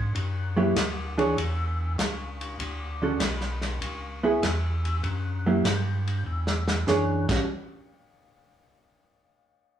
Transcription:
0.00 0.13 G#2 medium
0.15 0.74 F#2 medium
0.15 kick soft
0.15 ride medium
0.56 0.74 F#3 medium
0.56 0.74 A#3 soft
0.56 0.74 E4 medium
0.56 0.74 G4 medium
0.76 1.35 D2 medium
0.76 kick soft
0.76 snare medium
0.76 hi-hat pedal soft
0.76 ride medium
1.18 1.35 E3 medium
1.18 1.35 D4 medium
1.18 1.35 G#4 medium
1.18 1.36 C#5 medium
1.18 ride soft
1.37 1.96 E2 medium
1.37 kick soft
1.37 ride medium
1.98 2.58 C#2 medium
1.98 kick soft
1.98 snare medium
1.98 hi-hat pedal soft
1.98 ride medium
2.41 ride soft
2.59 3.18 D2 medium
2.59 kick soft
2.59 ride medium
3.02 3.19 D3 medium
3.02 3.19 C#4 medium
3.02 3.19 F#4 medium
3.02 3.19 A4 soft
3.20 3.79 B1 medium
3.20 kick soft
3.20 snare medium
3.20 hi-hat pedal medium
3.20 ride medium
3.41 snare soft
3.61 snare soft
3.61 ride soft
3.81 4.41 C#2 medium
3.81 kick soft
3.81 ride medium
4.23 4.40 B3 medium
4.23 4.41 E4 medium
4.23 4.41 G#4 medium
4.43 5.02 E2 medium
4.43 kick soft
4.43 snare medium
4.43 hi-hat pedal medium
4.43 ride medium
4.85 ride soft
5.03 5.63 F#2 medium
5.03 kick soft
5.03 ride soft
5.46 5.63 F#3 medium
5.46 5.63 A#3 medium
5.46 5.63 E4 medium
5.46 5.64 G4 medium
5.65 6.24 G2 medium
5.65 kick soft
5.65 snare medium
5.65 hi-hat pedal soft
5.65 ride medium
6.07 ride soft
6.26 6.85 E2 medium
6.47 snare medium
6.68 snare medium
6.86 7.27 F#2 medium
6.86 7.25 E3 medium
6.86 7.25 D4 medium
6.86 7.25 G#4 medium
6.86 7.25 C#5 medium
6.86 snare soft
6.86 hi-hat pedal medium
7.29 7.46 A1 medium
7.29 7.46 G3 medium
7.29 7.46 C#4 medium
7.29 7.47 F#4 medium
7.29 kick medium
7.29 snare medium
7.29 crash medium

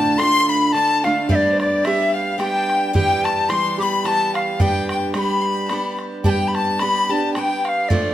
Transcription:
0.00 0.19 D2 medium
0.00 0.19 A2 medium
0.00 0.18 D3 medium
0.00 0.18 A3 medium
0.00 0.20 D4 loud
0.00 0.20 F4 medium
0.00 0.20 A5 loud
0.00 0.21 A5 loud
0.18 0.73 D3 medium
0.18 0.73 A3 medium
0.18 0.75 D4 medium
0.18 0.75 F4 medium
0.18 0.49 C6 loud
0.18 0.50 C6 loud
0.18 bodhran medium
0.49 0.74 B5 loud
0.72 1.04 D3 medium
0.72 1.04 A3 medium
0.72 1.03 D4 medium
0.72 1.02 F4 medium
0.72 1.06 A5 loud
0.72 bodhran soft
1.04 1.28 D3 soft
1.04 1.29 A3 medium
1.04 1.29 D4 soft
1.04 1.29 F4 medium
1.04 1.31 F5 medium
1.04 1.29 F5 loud
1.04 bodhran medium
1.29 1.84 G3 medium
1.29 1.85 B3 medium
1.29 1.85 D4 medium
1.29 1.87 G4 medium
1.29 1.51 D5 loud
1.29 1.36 E5 loud
1.29 bodhran medium
1.35 1.58 D5 loud
1.52 1.59 C5 medium
1.58 1.85 D5 medium
1.58 1.87 D5 medium
1.58 bodhran medium
1.84 2.37 G3 medium
1.84 2.39 B3 medium
1.84 2.39 D4 medium
1.84 2.40 G4 medium
1.84 2.15 E5 loud
1.84 2.14 E5 medium
1.84 bodhran medium
2.14 2.40 F5 medium
2.14 2.38 F5 medium
2.38 2.93 G3 medium
2.38 2.93 B3 medium
2.38 2.94 D4 medium
2.38 2.95 G4 medium
2.38 2.57 G5 medium
2.38 2.91 G5 loud
2.38 bodhran medium
2.55 2.75 G5 medium
2.55 2.59 A5 medium
2.70 bodhran soft
2.74 2.77 F5 medium
2.74 2.94 G5 medium
2.93 3.48 E3 medium
2.93 3.50 G3 medium
2.93 3.51 B3 medium
2.93 3.51 G4 medium
2.93 3.26 G5 loud
2.93 3.27 G5 loud
2.93 bodhran medium
3.24 3.51 A5 loud
3.24 3.52 A5 medium
3.24 bodhran medium
3.49 3.79 E3 medium
3.49 3.80 G3 medium
3.49 3.79 B3 medium
3.49 3.77 G4 medium
3.49 3.78 C6 loud
3.49 3.79 C6 loud
3.49 bodhran medium
3.78 4.04 G3 soft
3.78 4.05 B3 medium
3.78 4.04 G4 medium
3.78 4.07 B5 loud
3.78 3.84 D6 medium
3.83 4.04 B5 medium
4.04 4.59 E3 medium
4.04 4.60 G3 medium
4.04 4.60 B3 medium
4.04 4.61 G4 medium
4.04 4.36 A5 medium
4.04 4.34 A5 loud
4.04 4.09 B5 loud
4.04 bodhran medium
4.34 4.61 F5 medium
4.34 4.63 F5 medium
4.34 bodhran medium
4.60 5.13 G3 medium
4.60 5.14 B3 medium
4.60 5.16 D4 medium
4.60 5.15 G4 loud
4.60 4.89 G5 medium
4.60 4.90 G5 loud
4.60 bodhran loud
4.89 5.13 G5 medium
4.89 4.96 G5 medium
4.89 bodhran medium
5.14 5.68 G3 medium
5.14 5.69 B3 medium
5.14 5.71 D4 medium
5.14 5.71 G4 medium
5.14 5.43 B5 medium
5.14 5.97 B5 medium
5.14 bodhran medium
5.41 5.47 C6 soft
5.45 5.68 B5 medium
5.66 6.23 G3 medium
5.66 5.71 A5 medium
5.66 5.99 B5 medium
5.66 bodhran medium
5.71 6.24 B3 medium
5.71 6.25 D4 medium
5.71 6.25 G4 medium
5.99 bodhran medium
6.24 6.79 G3 medium
6.24 6.80 B3 medium
6.24 6.82 D4 medium
6.24 6.80 G4 loud
6.24 6.52 G5 medium
6.24 6.31 A5 medium
6.24 bodhran medium
6.30 6.49 G5 loud
6.48 6.56 B5 medium
6.55 6.83 A5 medium
6.55 6.81 A5 medium
6.55 bodhran medium
6.79 7.10 G3 medium
6.79 7.10 B3 medium
6.79 7.09 D4 medium
6.79 7.08 G4 medium
6.79 7.10 B5 medium
6.79 7.11 B5 loud
6.79 bodhran medium
7.09 7.35 B3 soft
7.09 7.35 D4 soft
7.09 7.35 G4 medium
7.09 7.34 A5 medium
7.09 7.14 B5 medium
7.13 7.33 A5 medium
7.34 7.90 G3 soft
7.34 7.90 B3 medium
7.34 7.91 D4 medium
7.34 7.66 G5 medium
7.34 7.40 A5 medium
7.34 bodhran medium
7.38 7.91 G4 medium
7.38 7.65 G5 loud
7.64 7.90 F5 medium
7.64 7.70 G5 medium
7.64 bodhran medium
7.69 7.90 F5 medium
7.89 8.14 F3 medium
7.89 8.14 A3 medium
7.89 8.14 D4 medium
7.89 8.14 F4 medium
7.89 8.14 D5 loud
7.89 8.14 D5 medium
7.89 bodhran medium

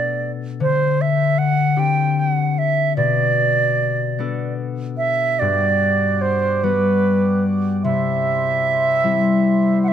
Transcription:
0.00 0.65 B2 soft
0.00 0.37 A3 soft
0.00 1.82 B3 soft
0.00 1.76 D4 soft
0.00 1.66 A4 soft
0.00 0.32 D5 medium
0.60 3.02 D3 soft
0.60 1.03 C5 medium
1.01 1.40 E5 medium
1.38 1.81 F#5 medium
1.76 3.03 C4 soft
1.76 4.19 D4 soft
1.76 4.12 G4 soft
1.76 2.21 G5 medium
2.19 2.60 F#5 medium
2.58 2.96 E5 medium
2.97 5.45 B2 medium
2.97 4.54 D5 medium
4.19 6.63 B3 soft
4.19 7.00 D4 soft
4.19 6.40 A4 soft
4.97 5.41 E5 medium
5.39 7.90 G2 soft
5.39 7.82 G3 medium
5.39 7.83 F#4 soft
5.39 7.82 D5 medium
5.39 6.23 D5 medium
6.21 6.65 C5 medium
6.63 7.90 G3 soft
6.63 7.90 B3 soft
6.63 9.10 F#4 soft
6.63 7.45 B4 medium
7.84 9.93 C3 medium
7.84 9.93 G3 medium
7.84 9.93 E4 soft
7.84 9.93 C5 medium
7.84 9.79 E5 medium
9.04 9.93 G3 soft
9.04 9.93 C4 soft
9.04 9.93 E4 soft
9.83 9.89 F#5 medium
9.88 9.93 E5 medium

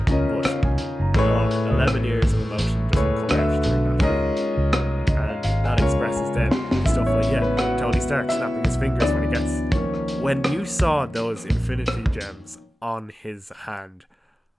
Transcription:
0.00 1.16 D#3 loud
0.00 0.09 C#4 medium
0.00 0.09 F4 medium
0.00 0.11 A#4 medium
0.00 0.11 D#5 loud
0.07 0.24 C#2 medium
0.07 1.02 C#3 medium
0.07 1.02 C#4 medium
0.07 1.02 F4 medium
0.07 1.03 A#4 medium
0.07 kick medium
0.07 closed hi-hat medium
0.11 1.04 D#5 medium
0.43 0.63 F5 medium
0.43 muted fingered electric bass stroke soft
0.43 cross-stick loud
0.43 closed hi-hat medium
0.63 0.76 C2 medium
0.63 0.98 G#5 medium
0.63 kick medium
0.78 closed hi-hat medium
1.00 1.12 F#1 medium
1.00 1.34 A#5 medium
1.14 1.44 A1 loud
1.14 2.40 A2 loud
1.14 2.40 A3 medium
1.14 2.41 G#4 medium
1.14 2.42 B4 medium
1.14 kick loud
1.14 closed hi-hat medium
1.19 2.42 C#5 loud
1.51 closed hi-hat medium
1.71 1.87 C#2 medium
1.87 2.16 A1 medium
1.87 cross-stick loud
1.87 closed hi-hat medium
2.22 2.39 G#1 medium
2.22 kick medium
2.22 open hi-hat soft
2.58 2.88 A1 medium
2.58 closed hi-hat medium
2.93 3.10 C#2 medium
2.93 3.28 A2 medium
2.93 3.28 A3 medium
2.93 3.30 G#4 medium
2.93 3.29 B4 medium
2.93 3.30 C#5 medium
2.93 kick medium
2.93 closed hi-hat medium
3.28 3.67 D2 medium
3.28 3.91 D3 medium
3.28 3.92 A3 medium
3.28 3.92 F#4 medium
3.28 3.93 B4 medium
3.28 cross-stick loud
3.28 closed hi-hat medium
3.32 3.38 D#5 medium
3.38 3.96 E5 medium
3.63 4.01 B1 medium
3.63 cross-stick soft
3.63 closed hi-hat medium
3.99 4.30 C#2 loud
3.99 5.26 G#3 medium
3.99 5.25 C#4 loud
3.99 4.08 D#4 medium
3.99 5.27 A#4 medium
3.99 5.06 D#5 loud
3.99 kick loud
3.99 closed hi-hat medium
4.08 5.29 F4 medium
4.37 closed hi-hat medium
4.57 4.73 C#2 medium
4.73 5.02 C2 medium
4.73 cross-stick loud
4.73 closed hi-hat medium
5.07 5.24 C#2 medium
5.07 5.26 D#5 medium
5.07 kick medium
5.07 closed hi-hat medium
5.29 5.43 F5 medium
5.43 5.73 G#1 medium
5.43 5.62 F5 medium
5.43 closed hi-hat medium
5.64 5.97 G#5 medium
5.64 cross-stick soft
5.78 5.95 C#2 medium
5.78 6.73 C#3 medium
5.78 6.73 G#3 medium
5.78 6.74 F4 medium
5.78 6.74 A#4 medium
5.78 6.75 C#5 medium
5.78 kick medium
5.78 closed hi-hat medium
6.00 6.14 A#5 medium
6.16 6.49 G#5 medium
6.16 muted fingered electric bass stroke soft
6.37 6.49 C2 medium
6.51 6.84 C6 medium
6.51 snare medium
6.71 6.84 F#1 medium
6.71 snare medium
6.86 8.09 A1 medium
6.86 8.96 C#3 soft
6.86 8.97 G#3 soft
6.86 7.43 B3 medium
6.86 7.06 E4 medium
6.86 7.06 E5 medium
6.86 kick loud
6.86 closed hi-hat medium
7.06 7.40 C#4 medium
7.06 7.43 C#5 medium
7.23 closed hi-hat medium
7.42 7.57 B3 medium
7.42 7.58 B4 medium
7.42 cross-stick soft
7.57 8.26 F#4 medium
7.57 8.31 F#5 loud
7.57 cross-stick loud
7.57 closed hi-hat medium
7.93 kick medium
7.93 closed hi-hat medium
8.29 8.97 E4 medium
8.29 9.02 E5 loud
8.29 closed hi-hat medium
8.65 9.03 B1 medium
8.65 kick medium
8.65 closed hi-hat medium
9.00 9.73 D2 medium
9.00 9.69 E3 soft
9.00 9.69 F#3 soft
9.00 9.70 B3 medium
9.00 9.69 D4 medium
9.00 9.74 D5 medium
9.00 cross-stick loud
9.00 closed hi-hat medium
9.35 closed hi-hat medium
9.72 10.95 C#2 medium
9.72 10.22 D#3 soft
9.72 10.22 F3 soft
9.72 10.22 A#3 medium
9.72 11.83 C#4 medium
9.72 11.82 C#5 medium
9.72 kick loud
9.72 closed hi-hat medium
9.94 cross-stick soft
10.08 closed hi-hat medium
10.44 cross-stick loud
10.44 closed hi-hat medium
10.79 kick medium
10.79 closed hi-hat medium
11.15 closed hi-hat medium
11.36 cross-stick soft
11.50 11.97 A#1 medium
11.50 kick medium
11.50 closed hi-hat medium
11.86 cross-stick loud
11.86 closed hi-hat medium
12.06 kick medium
12.21 closed hi-hat medium

